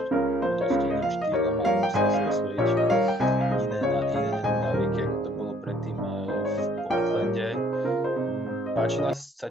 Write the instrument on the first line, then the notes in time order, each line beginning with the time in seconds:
upright piano
0.11 C#2 C#3 C#4 F4 A#4
0.42 F3 A#3 C5
0.61 F4 A#4 C#5
0.70 C#2 C#3
0.90 D#5
1.01 F3 A#3 F5
1.21 D#5
1.32 D#2 D#3 G4 A#4 C#5
1.64 F3 G3 A#3 A#4 C#5 F5
1.83 G5
1.94 G#1 G#2 C5 D#5 G#5
2.13 F5
2.26 D#3 G#3 C4 G#4 C5 D#5
2.58 A#1 A#2 G4 A#4 C#5
2.77 D#5
2.88 D#3 G3 D#4 A#4 C#5 F5
3.08 G5
3.20 C2 C3 C5 D#5 G#5
3.41 F5
3.50 D#3 G#3 D#4 G#4 C5 D#5
3.71 C5
3.81 C#2 C#3 F4 G#4 C#5
4.01 D#5
4.12 F3 G#3 C#4 G#4 C#5 F5
4.33 G5
4.43 D#1 D#2 D#3 G#3 C4 C5 D#5 G#5
4.63 C5
4.73 D#1 D#2 D#3 G3 C#4 D#4 G4 A#4
4.95 G4
5.05 G#1 G#2 C4 D#4 G#4
5.35 D#3 G#3 C4
5.67 D#1 D#2
5.98 G1 G2
6.28 G#1 G#2 D#4 G#4 C5
6.45 C#5
6.57 D#3 G#3 C4 G#4 C5 D#5
6.78 F5
6.90 A#1 A#2 A#4 C#5 G5
7.09 D#5
7.21 G3 A#3 G4 A#4 C#5
7.52 C3 C4 D#4 G#4
7.73 C5
7.84 C#3 F4 A#4
8.04 D#4 G#4 C5
8.16 C3 D#4
8.46 G#2 C4
8.66 D#5
8.75 A#1 A#2 G#4 A#4 C#5
8.98 D#5
9.10 F3 G#3 C#4